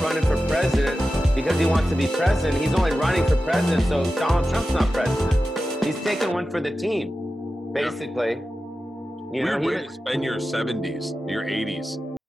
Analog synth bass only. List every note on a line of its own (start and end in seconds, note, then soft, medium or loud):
0.23 0.53 F1 loud
0.62 0.69 C2 medium
0.99 1.08 C2 loud
1.13 1.20 F1 medium
1.50 2.06 F2 medium
2.26 2.57 F1 loud
2.66 2.73 C2 loud
3.03 3.11 C2 loud
3.16 3.23 F1 medium
3.53 4.09 F2 medium
4.30 4.60 F1 loud
4.69 4.76 C2 medium
5.06 5.14 C2 loud
5.19 5.27 F1 medium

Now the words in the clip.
running for president because he wants to be president. He's only running for president, so Donald Trump's not president. He's taking one for the team, Yeah. basically. You know, weird he way to spend your 70s, your 80s.